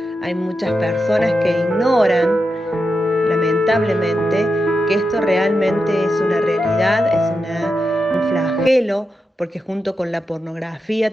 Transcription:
0.00 0.59 A2 soft
0.00 0.59 E3 soft
0.00 0.60 C4 soft
0.00 0.66 E4 soft
0.00 0.61 A4 soft
0.65 3.67 A2 soft
0.65 1.71 C5 medium
1.19 2.01 E3 soft
1.70 2.52 A4 soft
1.70 2.48 B4 medium
2.22 3.03 E4 soft
2.65 2.74 B4 soft
2.73 3.52 E3 soft
2.73 3.73 A4 medium
3.23 3.71 A3 soft
3.71 6.61 A2 soft
3.71 5.20 G#4 medium
4.18 4.97 E3 soft
4.67 5.48 E4 soft
5.17 5.98 D4 soft
5.17 5.70 A4 soft
5.68 6.46 E3 soft
5.68 6.60 G#4 medium
6.17 6.65 A3 soft
6.59 6.67 F5 soft
6.64 8.67 A2 soft
6.64 7.34 E5 medium
7.13 7.91 E3 soft
7.62 8.39 E4 soft
7.62 8.59 D5 medium
8.10 8.67 C4 soft
8.58 8.67 E3 soft
8.58 8.67 C5 medium

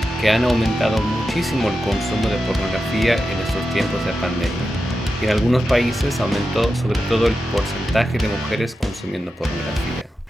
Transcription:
0.00 0.29 E1 loud
0.00 1.63 E2 medium
0.00 1.58 B2 loud
0.00 0.30 E4 loud
0.00 0.32 A5 loud
0.00 kick loud
0.00 china medium
0.05 1.60 E3 loud
0.33 0.61 E1 medium
0.33 0.63 F4 medium
0.33 0.64 A5 loud
0.50 kick medium
0.65 0.92 E1 medium
0.65 0.95 E4 medium
0.65 0.97 G5 loud
0.65 kick medium
0.65 china medium
0.95 1.23 D2 loud
0.95 2.53 B2 medium
0.95 2.57 E3 medium
0.95 1.25 G4 medium
0.95 1.29 B5 loud
0.95 kick loud
1.00 2.54 E2 medium
1.27 1.54 E1 loud
1.27 1.57 E4 loud
1.27 1.61 A5 loud
1.27 snare loud
1.27 china medium
1.59 1.86 E1 medium
1.59 1.91 E2 medium
1.59 1.90 B2 medium
1.59 1.93 E3 loud
1.59 1.89 E4 medium
1.59 1.92 G5 loud
1.89 2.18 B1 loud
1.89 2.55 E2 medium
1.89 2.53 B2 medium
1.89 2.20 B3 loud
1.89 2.24 F5 loud
1.89 kick medium
1.89 china medium
1.94 2.57 E3 loud
2.22 2.50 B1 loud
2.22 4.38 B3 medium
2.22 4.39 E5 loud
2.22 kick medium
2.55 2.81 E1 loud
2.55 4.10 E2 medium
2.55 4.10 B2 loud
2.55 4.10 E3 loud
2.55 kick loud
2.55 china medium
2.85 3.12 E1 medium
3.02 kick medium
3.18 3.44 E1 medium
3.18 kick medium
3.18 china medium
3.49 3.75 E1 loud
3.49 5.05 E2 medium
3.49 5.05 B2 medium
3.49 5.04 E3 medium
3.49 kick medium
3.80 4.06 A1 loud
3.80 snare loud
3.80 china medium
4.11 4.38 E1 medium
4.11 4.42 E2 medium
4.11 4.41 B2 medium
4.11 4.41 E3 medium
4.43 4.70 E1 medium
4.43 5.04 E2 medium
4.43 5.04 B2 medium
4.43 5.05 E3 medium
4.43 kick medium
4.43 snare medium
4.60 high tom medium
4.73 5.00 B1 medium
4.73 mid tom loud
4.90 floor tom loud
5.06 5.35 E1 medium
5.06 5.36 E2 loud
5.06 5.37 B2 loud
5.06 5.37 E3 loud
5.06 kick loud
5.06 china medium
5.38 5.66 E1 medium
5.38 5.63 E2 medium
5.38 5.63 B2 medium
5.38 kick medium
5.69 5.98 G1 loud
5.69 5.99 G2 medium
5.69 5.99 D3 medium
5.69 6.00 G3 loud
5.69 kick loud
5.69 china medium
6.00 6.29 E1 loud
6.00 6.30 E2 medium
6.00 6.31 B2 loud
6.00 6.31 E3 loud
6.00 kick loud
6.32 6.61 F#1 loud
6.32 6.62 F#2 loud
6.32 6.62 C#3 loud
6.32 6.63 F#3 loud
6.32 snare loud
6.32 china medium
6.63 6.92 E1 medium
6.63 6.89 E2 medium
6.63 6.89 B2 medium
6.63 kick loud
6.95 7.24 G1 medium
6.95 7.25 G2 medium
6.95 7.25 D3 medium
6.95 7.25 G3 loud
6.95 kick loud
6.95 china medium
7.26 7.55 E1 loud
7.26 7.56 E2 medium
7.26 7.56 B2 medium
7.26 7.57 E3 loud
7.26 kick loud
7.57 7.86 G1 medium
7.57 7.88 G2 medium
7.57 7.88 D3 loud
7.57 7.89 G3 loud
7.57 kick loud
7.57 china medium
7.89 8.18 E1 medium
7.89 8.14 E2 medium
7.89 8.14 B2 medium
7.89 kick medium
8.19 8.49 D2 medium
8.19 8.50 D3 medium
8.19 8.50 A3 medium
8.19 8.50 D4 loud
8.19 kick loud
8.19 china medium
8.83 kick loud
8.83 snare loud
8.83 china medium
9.44 9.74 D2 loud
9.44 9.75 D3 medium
9.44 9.75 A3 loud
9.44 9.76 D4 loud
9.44 kick loud
9.44 china medium
9.76 10.01 E1 loud
9.76 10.01 E2 medium
9.76 10.01 B2 loud
9.76 10.01 E3 loud
9.76 kick loud

